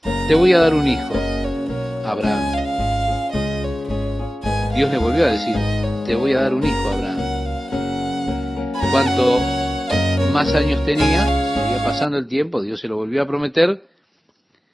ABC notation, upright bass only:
X:1
M:2/4
L:1/8
Q:"Swing" 1/4=110
K:F#
V:1 name="Upright bass" clef=bass
F,,,2 C,,2 | F,,,2 B,,,2 | C,,2 G,,,2 | C,,2 G,,,2 |
G,,,2 D,,2 | G,,,2 D,,2 | F,,,2 C,,2 | F,,,2 C,,2 |
F,,2 C,,2 | F,,2 C,,2 | C,,2 G,,,2 |]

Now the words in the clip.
te voy a dar un hijo, Abraham. Dios le volvió a decir, te voy a dar un hijo, Abraham. Cuanto más años tenía, seguía pasando el tiempo, Dios se lo volvió a prometer.